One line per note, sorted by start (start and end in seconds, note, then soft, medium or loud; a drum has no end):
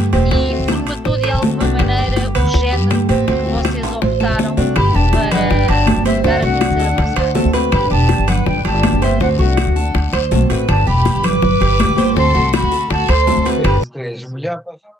0.00 0.11 G2 medium
0.00 0.12 D3 soft
0.00 0.12 G3 soft
0.00 0.13 B3 medium
0.00 0.12 G4 medium
0.13 0.30 E1 medium
0.13 0.31 G3 medium
0.13 0.31 B3 medium
0.13 0.30 C4 medium
0.13 0.31 G4 medium
0.13 high conga medium
0.13 high timbale medium
0.13 short guiro medium
0.31 0.57 D2 medium
0.31 0.49 D3 medium
0.31 0.49 A3 medium
0.31 0.67 C4 medium
0.31 0.50 C4 medium
0.31 0.49 F#4 medium
0.31 high bongo medium
0.31 high timbale medium
0.31 long guiro medium
0.49 1.05 A3 medium
0.49 1.05 C4 medium
0.49 1.05 F#4 medium
0.49 high bongo soft
0.49 high conga soft
0.59 0.87 D2 medium
0.68 1.04 A4 medium
0.68 high bongo medium
0.68 high conga medium
0.68 high timbale medium
0.68 short guiro medium
0.68 claves medium
0.87 0.96 A1 medium
0.87 high bongo soft
0.87 high conga soft
0.87 high timbale medium
0.87 short guiro medium
1.05 1.35 A1 medium
1.05 1.23 C5 medium
1.05 muted nylon-string guitar stroke medium
1.05 high bongo medium
1.05 high conga soft
1.05 long guiro medium
1.23 1.60 A4 medium
1.23 high bongo soft
1.23 high conga soft
1.23 high timbale loud
1.23 claves medium
1.33 1.60 D3 medium
1.42 1.60 D3 soft
1.42 1.61 A3 soft
1.42 1.60 C4 medium
1.42 1.60 F#4 soft
1.42 high bongo medium
1.42 low bongo medium
1.42 high conga medium
1.42 low timbale medium
1.42 short guiro medium
1.60 1.79 C2 medium
1.60 1.80 A3 medium
1.60 1.79 C4 medium
1.60 1.97 D4 medium
1.60 1.79 F#4 medium
1.60 high conga medium
1.60 high timbale medium
1.60 short guiro medium
1.79 2.06 G1 medium
1.79 1.97 D3 medium
1.79 1.98 G3 medium
1.79 1.98 B3 medium
1.79 1.97 G4 medium
1.79 high bongo medium
1.79 high conga soft
1.79 high timbale medium
1.79 long guiro medium
1.79 claves medium
1.98 2.53 G3 soft
1.98 2.53 B3 medium
1.98 2.34 G4 medium
1.98 2.53 G4 medium
1.98 high conga soft
2.07 2.36 G1 medium
2.16 high bongo medium
2.16 high conga medium
2.16 high timbale medium
2.16 short guiro medium
2.35 2.44 D2 medium
2.35 2.71 B3 medium
2.35 high conga soft
2.35 high timbale medium
2.35 short guiro medium
2.35 claves medium
2.53 2.81 D2 medium
2.53 muted nylon-string guitar stroke medium
2.53 high bongo medium
2.53 high conga soft
2.53 long guiro medium
2.72 3.08 G4 medium
2.72 high conga soft
2.81 3.08 G2 medium
2.90 3.08 D3 medium
2.90 3.09 G3 soft
2.90 3.09 B3 medium
2.90 3.07 G4 medium
2.90 high bongo medium
2.90 low bongo medium
2.90 high conga medium
2.90 high timbale medium
2.90 short guiro medium
2.90 claves medium
3.09 3.27 A1 loud
3.09 3.28 G3 medium
3.09 3.27 B3 medium
3.09 3.27 C4 medium
3.09 3.27 G4 medium
3.09 high conga medium
3.09 high timbale medium
3.09 short guiro medium
3.28 3.54 D2 medium
3.28 3.46 D3 medium
3.28 3.46 A3 medium
3.28 3.64 C4 medium
3.28 3.46 C4 medium
3.28 3.45 F#4 medium
3.28 high bongo medium
3.28 high conga soft
3.28 high timbale medium
3.28 long guiro medium
3.46 4.01 A3 medium
3.46 4.01 C4 medium
3.46 4.01 F#4 medium
3.46 high bongo soft
3.46 high conga soft
3.55 3.83 D2 medium
3.65 4.01 A4 medium
3.65 high bongo medium
3.65 high conga medium
3.65 high timbale medium
3.65 short guiro medium
3.65 claves medium
3.83 3.92 A1 medium
3.83 high bongo soft
3.83 high conga soft
3.83 high timbale medium
3.83 short guiro medium
4.02 4.31 A1 medium
4.02 4.20 C5 medium
4.02 muted nylon-string guitar stroke medium
4.02 high bongo medium
4.02 low timbale medium
4.02 long guiro medium
4.20 4.56 A4 medium
4.20 high bongo soft
4.20 high conga soft
4.20 low timbale medium
4.20 claves medium
4.30 4.56 D3 medium
4.39 4.57 D3 soft
4.39 4.57 A3 soft
4.39 4.57 C4 soft
4.39 4.56 F#4 medium
4.39 high bongo medium
4.39 low bongo medium
4.39 high conga medium
4.39 low timbale medium
4.39 short guiro medium
4.57 4.75 C2 medium
4.57 4.76 A3 medium
4.57 4.76 C4 medium
4.57 4.76 D4 medium
4.57 4.75 F#4 medium
4.57 low timbale medium
4.57 short guiro medium
4.76 4.94 G1 loud
4.76 4.94 D3 medium
4.76 4.94 G3 medium
4.76 4.94 B3 medium
4.76 4.94 G4 medium
4.76 4.93 G4 medium
4.76 4.97 B5 loud
4.76 high bongo medium
4.76 high conga soft
4.76 high timbale loud
4.76 long guiro medium
4.76 claves medium
4.94 5.21 E1 medium
4.94 5.49 G3 medium
4.94 5.49 B3 medium
4.94 5.31 D4 medium
4.94 5.49 G4 medium
4.94 5.30 G4 medium
4.94 5.31 A5 loud
4.94 high conga soft
5.13 high bongo medium
5.13 high conga medium
5.13 high timbale medium
5.13 low timbale medium
5.13 short guiro medium
5.22 5.49 G1 medium
5.31 5.49 D4 medium
5.31 5.68 B4 medium
5.31 5.52 F#5 medium
5.31 high bongo soft
5.31 high conga soft
5.31 low conga medium
5.31 high timbale medium
5.31 short guiro medium
5.31 claves medium
5.50 5.68 G1 medium
5.50 5.67 D4 medium
5.50 5.68 G5 medium
5.50 muted nylon-string guitar stroke medium
5.50 high bongo medium
5.50 high conga soft
5.50 long guiro medium
5.68 5.95 G1 medium
5.68 6.03 D4 medium
5.68 6.04 G4 medium
5.68 6.03 A5 loud
5.68 high bongo soft
5.68 high conga soft
5.68 high timbale medium
5.86 6.05 D3 soft
5.86 6.05 G3 soft
5.86 6.05 B3 medium
5.86 6.04 G4 medium
5.86 high bongo soft
5.86 low bongo medium
5.86 high conga medium
5.86 high timbale loud
5.86 low timbale medium
5.86 short guiro medium
5.86 claves medium
5.96 6.23 G1 medium
6.05 6.24 G3 medium
6.05 6.24 B3 medium
6.05 6.23 C4 medium
6.05 6.23 G4 medium
6.05 6.24 C5 medium
6.05 6.23 E5 medium
6.05 high bongo soft
6.05 high conga medium
6.05 high timbale medium
6.05 short guiro medium
6.24 6.42 D2 loud
6.24 6.42 D3 medium
6.24 6.42 A3 medium
6.24 6.42 C4 medium
6.24 6.41 D4 medium
6.24 6.41 F#4 medium
6.24 6.42 F#5 medium
6.24 high bongo medium
6.24 high conga soft
6.24 long guiro medium
6.42 6.69 C2 medium
6.42 6.98 A3 medium
6.42 6.98 C4 medium
6.42 7.50 D4 medium
6.42 6.79 F#4 medium
6.42 6.97 F#4 medium
6.42 7.50 F#5 medium
6.42 high conga soft
6.61 high bongo medium
6.61 high conga medium
6.61 high timbale medium
6.61 low timbale medium
6.61 short guiro medium
6.61 claves medium
6.70 6.97 D2 medium
6.79 7.15 A4 medium
6.79 high bongo soft
6.79 high conga soft
6.79 short guiro medium
6.98 7.16 D2 medium
6.98 muted nylon-string guitar stroke medium
6.98 high bongo medium
6.98 high conga soft
6.98 high timbale medium
6.98 long guiro medium
7.16 7.43 D2 loud
7.16 7.35 C5 medium
7.16 high bongo soft
7.16 high conga soft
7.16 high timbale loud
7.16 claves medium
7.34 7.53 D3 soft
7.34 7.53 A3 soft
7.34 7.53 C4 soft
7.34 7.52 F#4 medium
7.34 7.53 A4 medium
7.34 high bongo soft
7.34 low bongo medium
7.34 high conga medium
7.34 low timbale medium
7.34 short guiro medium
7.44 7.71 D2 medium
7.53 7.72 A3 medium
7.53 7.72 C4 medium
7.53 7.71 F#4 medium
7.53 7.90 B4 medium
7.53 high bongo soft
7.53 high conga soft
7.53 high timbale medium
7.53 short guiro medium
7.72 7.90 G1 loud
7.72 7.90 D3 medium
7.72 7.90 G3 medium
7.72 7.90 B3 medium
7.72 7.89 G4 medium
7.72 7.90 G4 medium
7.72 7.90 B5 loud
7.72 high bongo medium
7.72 high conga soft
7.72 high timbale medium
7.72 long guiro medium
7.72 claves medium
7.90 8.17 E1 medium
7.90 8.46 G3 soft
7.90 8.46 B3 medium
7.90 8.25 D4 medium
7.90 8.27 G4 medium
7.90 8.46 G4 medium
7.90 8.30 A5 loud
7.90 high conga soft
8.09 high bongo medium
8.09 high conga medium
8.09 high timbale medium
8.09 low timbale medium
8.09 short guiro medium
8.18 8.45 G1 medium
8.27 8.45 D4 medium
8.27 8.64 B4 medium
8.27 8.47 F#5 medium
8.27 high bongo soft
8.27 high conga soft
8.27 low conga medium
8.27 high timbale medium
8.27 short guiro medium
8.27 claves medium
8.46 8.64 G1 medium
8.46 8.64 D4 medium
8.46 8.64 G5 medium
8.46 muted nylon-string guitar stroke medium
8.46 high bongo medium
8.46 high conga soft
8.46 long guiro medium
8.65 8.91 G1 loud
8.65 8.99 D4 medium
8.65 9.01 G4 medium
8.65 9.05 A5 loud
8.65 high bongo soft
8.65 high conga soft
8.65 high timbale medium
8.83 9.01 D3 soft
8.83 9.01 G3 medium
8.83 9.01 B3 medium
8.83 9.00 G4 soft
8.83 high bongo soft
8.83 low bongo medium
8.83 high conga medium
8.83 high timbale loud
8.83 low timbale medium
8.83 short guiro medium
8.83 claves medium
8.92 9.19 G1 medium
9.02 9.20 G3 medium
9.02 9.20 B3 medium
9.02 9.20 C4 medium
9.02 9.20 G4 medium
9.02 9.20 C5 medium
9.02 9.21 E5 medium
9.02 high bongo soft
9.02 high conga medium
9.02 high timbale medium
9.02 short guiro medium
9.20 9.38 D2 loud
9.20 9.38 D3 medium
9.20 9.38 A3 medium
9.20 9.38 C4 medium
9.20 9.29 D4 medium
9.20 9.37 F#4 medium
9.20 9.28 F#5 medium
9.20 high bongo medium
9.20 long guiro medium
9.39 9.65 C2 medium
9.39 9.94 A3 medium
9.39 9.94 C4 medium
9.39 10.19 D4 medium
9.39 9.75 F#4 medium
9.39 9.94 F#4 medium
9.39 10.19 F#5 medium
9.39 high conga soft
9.57 high bongo medium
9.57 high conga medium
9.57 high timbale medium
9.57 low timbale medium
9.57 short guiro medium
9.57 claves medium
9.67 9.93 D2 medium
9.76 10.12 A4 medium
9.76 high bongo soft
9.76 high conga soft
9.76 short guiro medium
9.94 10.12 D2 loud
9.94 muted nylon-string guitar stroke medium
9.94 high bongo medium
9.94 high conga soft
9.94 high timbale medium
9.94 long guiro medium
10.13 10.30 D2 medium
10.13 10.31 C5 medium
10.13 high bongo soft
10.13 high conga soft
10.13 high timbale loud
10.13 claves medium
10.31 10.48 B1 medium
10.31 10.49 D3 soft
10.31 10.49 A3 soft
10.31 10.49 C4 medium
10.31 10.48 F#4 medium
10.31 10.49 A4 medium
10.31 high bongo soft
10.31 low bongo medium
10.31 high conga medium
10.31 low timbale medium
10.31 short guiro medium
10.50 10.66 A1 medium
10.50 10.68 A3 medium
10.50 10.68 C4 medium
10.50 10.68 F#4 medium
10.50 10.86 B4 medium
10.50 high bongo soft
10.50 high conga soft
10.50 high timbale medium
10.50 short guiro medium
10.68 10.86 G1 loud
10.68 10.86 D3 medium
10.68 10.86 G3 medium
10.68 10.86 B3 medium
10.68 10.86 D4 medium
10.68 10.85 G4 medium
10.68 10.86 A5 loud
10.68 high bongo medium
10.68 high conga soft
10.68 high timbale medium
10.68 long guiro medium
10.68 claves medium
10.86 11.14 E1 medium
10.86 11.41 G3 medium
10.86 11.41 B3 medium
10.86 11.41 G4 medium
10.86 11.21 G4 medium
10.86 11.23 G4 medium
10.86 11.27 B5 loud
10.86 high conga soft
11.05 high bongo medium
11.05 high conga medium
11.05 high timbale medium
11.05 low timbale medium
11.05 short guiro medium
11.15 11.41 G1 medium
11.23 12.16 B4 loud
11.23 11.60 B4 medium
11.23 12.17 D6 loud
11.23 high bongo soft
11.23 high conga soft
11.23 low conga medium
11.23 high timbale medium
11.23 short guiro medium
11.23 claves medium
11.42 11.60 G1 medium
11.42 muted nylon-string guitar stroke medium
11.42 high bongo medium
11.42 high conga soft
11.42 low conga medium
11.42 long guiro medium
11.61 11.87 G1 loud
11.61 11.97 G4 medium
11.61 high bongo soft
11.61 high conga soft
11.61 high timbale medium
11.79 11.97 D3 soft
11.79 11.97 G3 soft
11.79 11.97 B3 soft
11.79 11.95 G4 medium
11.79 high bongo soft
11.79 low bongo medium
11.79 high conga medium
11.79 high timbale loud
11.79 low timbale medium
11.79 short guiro medium
11.79 claves medium
11.88 12.15 G1 medium
11.97 12.16 G3 medium
11.97 12.16 B3 medium
11.97 12.15 G4 medium
11.97 12.16 C5 medium
11.97 high bongo soft
11.97 high conga medium
11.97 high timbale medium
11.97 short guiro medium
12.16 12.34 D2 loud
12.16 12.34 D3 medium
12.16 12.34 A3 medium
12.16 12.34 C4 medium
12.16 12.34 F#4 medium
12.16 12.51 A4 medium
12.16 12.51 C6 loud
12.16 high bongo medium
12.16 long guiro medium
12.34 12.61 C2 medium
12.34 12.90 A3 medium
12.34 12.90 C4 medium
12.34 12.71 F#4 medium
12.34 12.90 F#4 medium
12.53 12.88 F#4 medium
12.53 12.88 B5 loud
12.53 high bongo medium
12.53 high conga medium
12.53 high timbale loud
12.53 low timbale medium
12.53 short guiro medium
12.53 claves medium
12.62 12.89 D2 medium
12.71 13.08 A4 medium
12.71 high bongo soft
12.71 high conga soft
12.71 short guiro medium
12.90 13.08 D2 medium
12.90 13.08 F#4 medium
12.90 13.11 A5 loud
12.90 muted nylon-string guitar stroke medium
12.90 high bongo medium
12.90 high conga soft
12.90 high timbale medium
12.90 long guiro medium
13.09 13.35 D2 medium
13.09 13.46 A4 medium
13.09 13.27 C5 medium
13.09 13.46 C6 loud
13.09 high bongo soft
13.09 high conga soft
13.09 high timbale loud
13.09 claves medium
13.27 13.45 D3 soft
13.27 13.46 A3 soft
13.27 13.45 C4 medium
13.27 13.45 F#4 medium
13.27 13.45 A4 medium
13.27 high bongo soft
13.27 low bongo medium
13.27 high conga medium
13.27 low timbale medium
13.27 short guiro medium
13.36 13.63 D2 medium
13.45 13.64 A3 medium
13.45 13.64 C4 medium
13.45 13.64 F#4 medium
13.45 13.82 B4 medium
13.45 high bongo soft
13.45 high timbale medium
13.45 short guiro medium
13.64 13.82 G1 loud
13.64 13.82 D3 medium
13.64 13.82 G3 medium
13.64 13.82 B3 medium
13.64 13.82 G4 medium
13.64 13.82 B5 loud
13.64 high bongo medium
13.64 high conga soft
13.64 high timbale medium
13.64 long guiro medium
13.64 claves medium